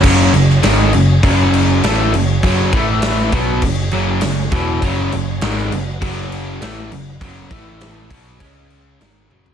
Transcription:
<<
  \new Staff \with { instrumentName = "Tonewheel organ" } { \time 4/4 \key fis \minor \tempo 4 = 100 << { <fis gis'>1~ | <fis gis'>8 <a b'>4 <fis gis'>2~ <fis gis'>8~ | <fis gis'>1~ | <fis gis'>8 <a b'>4 <fis gis'>8 cis''4 fis4 | } \\ { cis'1~ | cis'8 e'4 cis'2~ cis'8~ | cis'4. b2~ b8~ | b8 e'4 cis'2~ cis'8 | } >> }
  \new Staff \with { instrumentName = "Distorted electric guitar" } { \clef bass \time 4/4 \key fis \minor r1 | r1 | <fis, cis fis>8 <fis, cis>8 <gis, dis gis>8 <fis, cis>8 <fis, cis fis>4 <a, e a>8 <fis, cis>8 | <fis, cis fis>8 <a, e a>4 <b, fis b>8 <cis gis cis'>4 <gis, dis gis>8 <fis, cis fis>8 | }
  \new Staff \with { instrumentName = "Overdriven electric guitar" } { \clef bass \time 4/4 \key fis \minor <fis, cis fis>8 <fis, cis>8 <gis, dis gis>8 <fis, cis>8 <fis, cis fis>4 <a, e a>8 <fis, cis>8 | <fis, cis fis>8 <a, e a>4 <b, fis b>8 <fis, cis>8 <fis, cis fis>8 <fis, cis>8 <e, b, e>8 | <fis, cis fis>8 <fis, cis>8 <gis, dis gis>8 <fis, cis>8 <fis, cis fis>4 <a, e a>8 <fis, cis>8 | <fis, cis fis>8 <a, e a>4 <b, fis b>8 <cis gis cis'>4 <gis, dis gis>8 <fis, cis fis>8 | }
  \new Staff \with { instrumentName = "Overdriven electric guitar" } { \clef bass \time 4/4 \key fis \minor <fis, cis fis>8 <fis, cis>8 <gis, dis gis>8 <fis, cis>8 <fis, cis fis>4 <a, e a>8 <fis, cis>8 | <fis, cis fis>8 <a, e a>4 <b, fis b>8 <fis, cis>8 <fis, cis fis>8 <fis, cis>8 <e, b, e>8 | <fis, cis fis>8 <fis, cis>8 <gis, dis gis>8 <fis, cis>8 <fis, cis fis>4 <a, e a>8 <fis, cis>8 | <fis, cis fis>8 <a, e a>4 <b, fis b>8 <cis gis cis'>4 <gis, dis gis>8 <fis, cis fis>8 | }
  \new Staff \with { instrumentName = "Picked electric bass" } { \clef bass \time 4/4 \key fis \minor fis,,8 fis,,8 gis,,8 fis,,8 fis,,4 a,,8 fis,,8 | fis,,8 a,,4 b,,8 fis,,8 fis,,8 fis,,8 e,,8 | fis,,8 fis,,8 gis,,8 fis,,8 fis,,4 a,,8 fis,,8 | fis,,8 a,,4 b,,8 cis,4 gis,,8 fis,,8 | }
  \new DrumStaff \with { instrumentName = "Drums" } \drummode { \time 4/4 <cymc bd>8 cymc16 sn16 <cymc sn>8 cymc8 <cymc bd>8 cymc8 <cymc sn>8 cymc8 | <cymc bd>8 <cymc bd>8 <cymc sn>16 sn16 <cymc bd>8 <cymc bd>8 cymc8 <cymc sn>8 <cymc bd>8 | <cymc bd>8 cymc8 <cymc sn>16 sn16 cymc8 <cymc bd>8 cymc8 <cymc sn>8 cymc8 | <cymc bd>8 <cymc bd>8 <cymc sn>8 <cymc bd>8 <cymc bd>8 cymc8 <cymc sn>8 tommh16 tomfh16 | }
>>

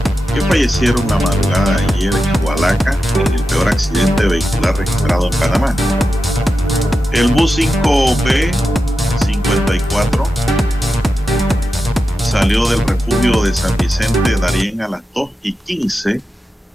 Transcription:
<<
  \new Staff \with { instrumentName = "Synth stab" } { \time 4/4 \key g \minor \tempo 4 = 131 r1 | r8 <g d' g'>16 r2 <g d' g'>16 r4 | r8 <g d' g'>16 r2. r16 | r8 <g d' g'>16 r2. r16 |
r1 | r8 <g d' g'>16 r2 <g d' g'>16 r4 | r8 <g d' g'>16 r2. r16 | r8 <g d' g'>16 r2 <g d' g'>16 r4 | }
  \new Staff \with { instrumentName = "Synth drone" } { \clef bass \time 4/4 \key g \minor <g, d>1 | <g, d>1~ | <g, d>1~ | <g, d>1~ |
<g, d>1~ | <g, d>1~ | <g, d>1~ | <g, d>1 | }
  \new Staff \with { instrumentName = "Acid bass" } { \clef bass \time 4/4 \key g \minor g,16 r16 bes,16 g16 f,16 r16 f,16 bes,16 g,,16 f,16 g16 g,16 g,16 g,16 g16 g,16 | r8 bes,16 g16 f,16 r16 f,16 bes,16 g,,16 f,16 bes,16 g,16 f,16 r16 bes,16 bes,16 | g,16 r16 bes,16 g16 f,16 r16 f,16 bes,16 g,,16 f,16 bes,16 g,16 f,16 r16 bes,16 bes,16 | g,16 r16 bes,16 g16 f,16 r16 f,16 bes,16 g,,16 f,16 bes,16 g,16 f,16 r16 bes,16 bes,16 |
g,16 r16 bes,16 g16 f,16 r16 f,16 bes,16 g,,16 f,16 bes,16 g,16 f,16 r16 bes,16 bes,16 | g,16 r16 bes,16 g16 f,16 r16 f,16 bes,16 g,,16 f,16 bes,16 g,16 f,16 r16 bes,16 bes,16 | g,16 r16 bes,16 g16 f,16 r16 f,16 bes,16 g,,16 f,16 bes,16 g,16 f,16 r16 bes,16 bes,16 | g,16 r16 bes,16 g16 f,16 r16 f,16 bes,16 g,,16 f,16 bes,16 g,16 f,16 r16 bes,16 bes,16 | }
  \new Staff \with { instrumentName = "Sub bass" } { \clef bass \time 4/4 \key g \minor r16 g,,16 g,,16 g,,16 r16 g,,16 g,,16 g,,16 r16 g,,16 g,,16 g,,16 r16 g,,16 g,,16 g,,16 | r16 g,,16 g,,16 g,,16 r16 g,,16 g,,16 g,,16 r16 g,,16 g,,16 g,,16 r16 g,,16 g,,16 g,,16 | r16 g,,16 g,,16 g,,16 r16 g,,16 g,,16 g,,16 r16 g,,16 g,,16 g,,16 r16 g,,16 g,,16 g,,16 | r16 g,,16 g,,16 g,,16 r16 g,,16 g,,16 g,,16 r16 g,,16 g,,16 g,,16 r16 g,,16 g,,16 g,,16 |
r16 g,,16 g,,16 g,,16 r16 g,,16 g,,16 g,,16 r16 g,,16 g,,16 g,,16 r16 g,,16 g,,16 g,,16 | r16 g,,16 g,,16 g,,16 r16 g,,16 g,,16 g,,16 r16 g,,16 g,,16 g,,16 r16 g,,16 g,,16 g,,16 | r16 g,,16 g,,16 g,,16 r16 g,,16 g,,16 g,,16 r16 g,,16 g,,16 g,,16 r16 g,,16 g,,16 g,,16 | r16 g,,16 g,,16 g,,16 r16 g,,16 g,,16 g,,16 r16 g,,16 g,,16 g,,16 r16 g,,16 g,,16 g,,16 | }
  \new DrumStaff \with { instrumentName = "Drums" } \drummode { \time 4/4 <hh bd>16 hh16 hh16 hh16 <hh bd>16 hh16 hh16 hh16 hh16 hh16 hh32 hh32 hh16 hh16 hh16 hh16 hh16 | <hh bd>16 hh16 hho16 hh16 <hh bd>16 hh16 hho16 hh16 <hh bd>16 hh16 hho32 hh32 hh16 <hh bd>16 hh16 hho16 hh16 | <hh bd>16 hh16 hho16 hh16 <hh bd>16 hh16 hho16 hh16 <hh bd>16 hh16 hho32 hh32 hh16 <hh bd>16 hh16 hho16 hh16 | <hh bd>16 hh16 hho16 hh16 <hh bd>16 hh16 hho16 hh16 <hh bd>16 hh16 hho32 hh32 hh16 <hh bd>16 hh16 hho16 hh16 |
<hh bd>16 hh16 hho16 hh16 <hh bd>16 hh16 hho16 hh16 <hh bd>16 hh16 hho32 hh32 hh16 <hh bd>16 hh16 hho16 hh16 | <hh bd>16 hh16 hho16 hh16 <hh bd>16 hh16 hho16 hh16 <hh bd>16 hh16 hho32 hh32 hh16 <hh bd>16 hh16 hho16 hh16 | <hh bd>16 hh16 hho16 hh16 <hh bd>16 hh16 hho16 hh16 <hh bd>16 hh16 hho32 hh32 hh16 <hh bd>16 hh16 hho16 hh16 | <hh bd>16 hh16 hho16 hh16 <hh bd>16 hh16 hho16 hh16 <hh bd>16 hh16 hho32 hh32 hh16 <hh bd>16 hh16 hho16 hh16 | }
>>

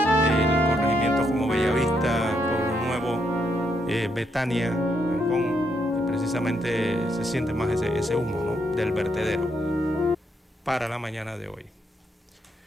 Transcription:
<<
  \new Staff \with { instrumentName = "Cornet" } { \time 6/8 \key bes \minor \tempo 4. = 83 a''8 f''4 f''4 r8 | ges'8 bes'8 c''8 des''4 c''8 | bes'2~ bes'8 r8 | des''4. c''4. |
des''4. des''4. | ees''4. f''4. | ees''4. ees''4. | }
  \new Staff \with { instrumentName = "Trumpet" } { \time 6/8 \key bes \minor a'8 f'4 f'4 r8 | ges8 bes8 c'8 des'4 c'8 | bes2~ bes8 r8 | bes'4. c''4. |
bes'4. bes'4. | bes'4. bes'4. | bes'4. bes'4. | }
  \new Staff \with { instrumentName = "French horn" } { \time 6/8 \key bes \minor c'4. des'8 des'8 c'8 | bes4. a4. | des'2~ des'8 r8 | bes8 des'8 ees'8 f'8 ees'8 des'8~ |
des'4 c'8 bes4. | ees'8 ges'8 aes'8 bes'8 aes'8 ges'8~ | ges'4 f'8 ees'4 f'8 | }
  \new Staff \with { instrumentName = "Trombone" } { \clef bass \time 6/8 \key bes \minor a4. aes4. | ges4. f4. | f2~ f8 r8 | f4. f4. |
f4. f4. | ges4. f4. | ges4. ges4. | }
  \new Staff \with { instrumentName = "Tuba" } { \clef bass \time 6/8 \key bes \minor ees,4. des,4. | ees,4. f,4. | bes,,2~ bes,,8 r8 | bes,,4. a,,4. |
bes,,2. | ees,4. d,4. | ees,2. | }
>>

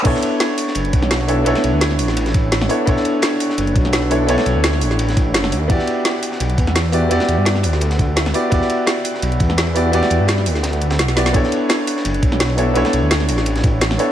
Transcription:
<<
  \new Staff \with { instrumentName = "Grand piano" } { \time 4/4 \key b \minor \tempo 4 = 170 <b d' e' a' cis''>2.~ <b d' e' a' cis''>8 <b d' e' a' cis''>8 | <b d' e' a' cis''>2.~ <b d' e' a' cis''>8 <b d' e' a' cis''>8 | <b d' e' a' cis''>2.~ <b d' e' a' cis''>8 <b d' e' a' cis''>8 | <b d' e' a' cis''>2.~ <b d' e' a' cis''>8 r8 |
<b e' fis' g' d''>2.~ <b e' fis' g' d''>8 <b e' fis' g' d''>8 | <b e' fis' g' d''>2.~ <b e' fis' g' d''>8 <b e' fis' g' d''>8 | <b e' fis' g' d''>2.~ <b e' fis' g' d''>8 <b e' fis' g' d''>8 | <b e' fis' g' d''>2.~ <b e' fis' g' d''>8 <b e' fis' g' d''>8 |
<b d' e' a' cis''>2.~ <b d' e' a' cis''>8 <b d' e' a' cis''>8 | <b d' e' a' cis''>2.~ <b d' e' a' cis''>8 <b d' e' a' cis''>8 | }
  \new Staff \with { instrumentName = "Detuned saw bass" } { \clef bass \time 4/4 \key b \minor b,,16 r4. r16 fis,,8 b,,4. | b,,16 r16 b,,16 d,8. a,,2 r8 | b,,16 r4. r16 fis,,8 b,,4. | b,,16 r16 b,,16 d,8. a,,4. fis,,8 e,16 d,16 |
e,16 r4. r16 b,,8 e,4. | e,16 r16 e,16 g,8. d,2 r8 | e,16 r4. r16 b,,8 e,4. | e,16 r16 e,16 g,8. d,4. b,,4 |
b,,16 r4. r16 fis,,8 b,,4. | b,,16 r16 b,,16 d,8. a,,2 r8 | }
  \new DrumStaff \with { instrumentName = "Drums" } \drummode { \time 4/4 <cymc hh bd cymr>16 sn16 <hh cymr>8 <hh cymr sn>8 <hho cymr>16 sn16 <hh cymr>16 hh16 <hh bd cymr>16 sn16 <hh cymr sn>16 cymr16 <hho cymr>8 | <hh cymr>16 sn16 <hh cymr>8 <hh cymr sn>16 sn16 <hho cymr>16 sn16 <hh cymr>16 <hh sn>16 <hh bd cymr>8 <hh cymr sn>16 sn16 <hho cymr>8 | <hh bd cymr>16 sn16 <hh cymr>8 <hh cymr sn>8 <hho cymr>16 sn16 <hh cymr>16 hh16 <hh bd cymr>16 sn16 <hh cymr sn>16 cymr16 <hho cymr>8 | <hh cymr>16 sn16 <hh cymr>8 <hh cymr sn>16 sn16 hho16 sn16 <hh cymr>16 <hh sn>16 <hh bd cymr>8 <hh cymr sn>16 sn16 <hho cymr>8 |
<hh bd cymr>16 sn16 <hh cymr>8 <hh cymr sn>8 <hho cymr>16 sn16 <hh cymr>16 hh16 <hh bd cymr>16 sn16 <hh cymr sn>16 cymr16 <hho cymr>8 | <hh cymr>16 sn16 <hh cymr>8 <hh cymr sn>16 sn16 <hho cymr>16 sn16 <hh cymr>16 <hh sn>16 <hh bd cymr>8 <hh cymr sn>16 sn16 <hho cymr>8 | <hh bd cymr>16 sn16 <hh cymr>8 <hh cymr sn>8 <hho cymr>16 sn16 <hh cymr>16 hh16 <hh bd cymr>16 sn16 <hh cymr sn>16 cymr16 <hho cymr>8 | <hh cymr>16 sn16 <hh cymr>8 <hh cymr sn>16 sn16 <hho cymr>16 sn16 <hh cymr sn>16 hh16 <hh cymr>16 <cymr sn>16 <hh sn>16 <hh cymr sn>16 <hho cymr sn>16 sn16 |
<hh bd cymr>16 sn16 <hh cymr>8 <hh cymr sn>8 <hho cymr>16 sn16 <hh cymr>16 hh16 <hh bd cymr>16 sn16 <hh cymr sn>16 cymr16 <hho cymr>8 | <hh cymr>16 sn16 <hh cymr>8 <hh cymr sn>16 sn16 <hho cymr>16 sn16 <hh cymr>16 <hh sn>16 <hh bd cymr>8 <hh cymr sn>16 sn16 <hho cymr>8 | }
>>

